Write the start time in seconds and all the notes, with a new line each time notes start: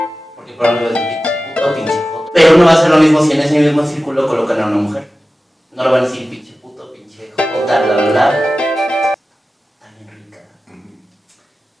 0.64 D5 F5
0.95 E5 G5
1.25 D5 F5
1.56 C5 E5
1.87 A4 D5
7.38 E4 G4 C5 D5 E5 G5
7.53 G4 C5
7.68 E4 G4 C5 E5 G5
7.83 E4 C5 G5
7.98 E4 G4 C5 E5 G5
8.13 C5 E5
8.29 E4 B4 C5 D5 E5 G5
8.36 A4
8.44 E4 C5 G5
8.58 E4 G4 C5 E5 G5
8.76 D5 G5
8.88 E4 C5 D5 E5 G5
9.04 E4 C5 G5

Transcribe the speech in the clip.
Porque es pinche puto, pinche joto. Pero no va a ser lo mismo si en ese mismo círculo colocan a una mujer. No lo van a decir pinche puto, pinche jota, bla, bla, bla. Está bien rica.